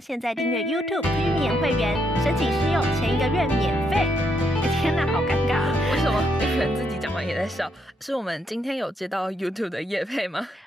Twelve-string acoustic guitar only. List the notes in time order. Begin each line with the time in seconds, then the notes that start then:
1.03 G3 D4 E4 B4
1.70 G3 D4 E4 B4
2.16 G3 D4 E4 B4
2.37 G3 D4 E4 B4
2.60 G3 D4 E4 B4
2.82 G3 D4 E4 B4
3.49 G3 D4 E4 B4
3.94 G3 D4 E4 B4
4.16 G3 D4 E4 B4
4.38 G3 D4 E4 B4
4.62 E3 B3 D4 G4
5.29 E3 B3 D4 G4
5.73 E3 B3 D4 G4
5.95 E3 B3 D4 G4
6.18 E3 B3 D4 G4
6.39 D3 A3 C4 F#4
7.07 D3 A3 C4 F#4
7.53 D3 A3 C4 F#4
7.75 D3 A3 C4 F#4
7.97 D3 A3 C4 F#4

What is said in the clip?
现在订阅 YouTube Premium 会员，申请试用，前一个月免费。哎，天哪，好尴尬！为什么玉圆自己讲完也在笑？是我们今天有接到 YouTube 的业配吗？